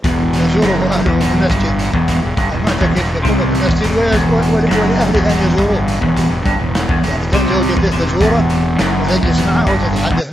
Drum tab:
HH |x-x-x-x-x-x-x-|x-x-x-x-x-x-x-|x-x-x-x-x-x-x-|x-x-x-x-x-x-x-|
SD |--o-o---------|----o-o-------|----o---------|----o---------|
BD |o------o--o--o|o-o--o--o--o--|o------o--o--o|o-o--o--o--o--|

HH |x-x-x-x-x-x-x-|
SD |----o---------|
BD |o------o--o--o|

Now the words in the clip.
يزوره أهله في المسجد. المعتكف يكون في المسجد ولأهله أن يزوروه. يعني زوجته تزوره وتجلس معه وتتحدث